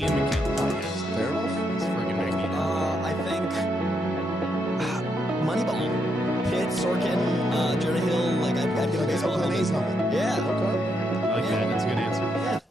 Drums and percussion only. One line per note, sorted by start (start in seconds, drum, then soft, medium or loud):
0.08 closed hi-hat medium
0.33 kick medium
0.33 clap medium
0.33 closed hi-hat soft
0.45 closed hi-hat soft
0.58 closed hi-hat medium
0.70 closed hi-hat soft
0.82 crash medium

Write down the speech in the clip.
Ian McKellen. All I'd right, have signed. Fair enough. He's friggin' Magneto. Uh, I think uh, Moneyball. Pitt, Sorkin, Oh. uh, Jonah Hill. Like I'd, I'd get Like a baseball helmet. Helmet. Yeah. Okay. I like yeah. that. That's a good answer. Coy. Yeah.